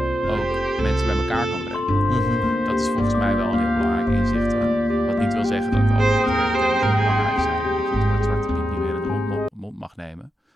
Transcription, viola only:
0, 0, Header, 1, 2, 480
1, 0, Start_track
1, 0, Tempo, 547445
1, 1653, Time_signature, 7, 2, 24, 8
1, 5012, Tempo, 557103
1, 8258, End_track
2, 0, Start_track
2, 0, Title_t, "Viola"
2, 0, Program_c, 0, 41
2, 208, Note_on_c, 0, 65, 72
2, 325, Note_on_c, 0, 67, 83
2, 338, Note_off_c, 0, 65, 0
2, 690, Note_on_c, 0, 69, 98
2, 704, Note_off_c, 0, 67, 0
2, 1162, Note_off_c, 0, 69, 0
2, 1167, Note_on_c, 0, 69, 89
2, 1505, Note_off_c, 0, 69, 0
2, 5254, Note_on_c, 0, 72, 91
2, 5473, Note_off_c, 0, 72, 0
2, 5491, Note_on_c, 0, 70, 99
2, 5724, Note_on_c, 0, 72, 95
2, 5737, Note_off_c, 0, 70, 0
2, 5964, Note_on_c, 0, 70, 85
2, 5976, Note_off_c, 0, 72, 0
2, 6082, Note_off_c, 0, 70, 0
2, 6089, Note_on_c, 0, 68, 80
2, 6445, Note_on_c, 0, 67, 64
2, 6458, Note_off_c, 0, 68, 0
2, 7404, Note_off_c, 0, 67, 0
2, 8258, End_track
0, 0, End_of_file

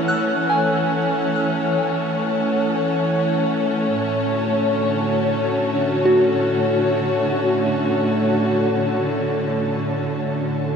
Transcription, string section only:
0, 0, Header, 1, 2, 480
1, 0, Start_track
1, 0, Tempo, 500000
1, 10329, End_track
2, 0, Start_track
2, 0, Title_t, "String section"
2, 0, Program_c, 0, 48
2, 0, Note_on_c, 0, 52, 91
2, 0, Note_on_c, 0, 57, 51
2, 0, Note_on_c, 0, 61, 79
2, 0, Note_on_c, 0, 73, 70
2, 0, Note_on_c, 0, 78, 81
2, 3770, Note_off_c, 0, 52, 0
2, 3770, Note_off_c, 0, 78, 0
2, 3778, Note_on_c, 0, 45, 61
2, 4117, Note_on_c, 0, 50, 83
2, 4142, Note_on_c, 0, 66, 70
2, 10329, Note_off_c, 0, 45, 0
2, 10329, Note_off_c, 0, 50, 0
2, 10329, Note_off_c, 0, 57, 0
2, 10329, Note_off_c, 0, 61, 0
2, 10329, Note_off_c, 0, 66, 0
2, 10329, Note_off_c, 0, 73, 0
2, 10329, End_track
0, 0, End_of_file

